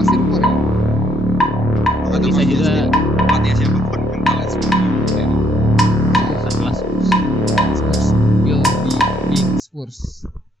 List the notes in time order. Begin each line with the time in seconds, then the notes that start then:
Already playing: D1
0.08 low woodblock, shaker
0.43 low woodblock
0.79 shaker
1.40 low woodblock
1.76 shaker
1.86 low woodblock
2.22 shaker
2.93 low woodblock, shaker
3.19 low woodblock
3.29 low woodblock
3.65 shaker
4.26 low woodblock
4.44 D1
4.62 shaker
4.72 low woodblock
5.08 shaker
5.79 low woodblock, shaker
6.15 low woodblock
6.51 shaker
7.12 low woodblock
7.48 shaker
7.58 low woodblock
7.94 shaker
8.65 low woodblock, shaker
8.91 shaker
9.01 low woodblock
9.36 shaker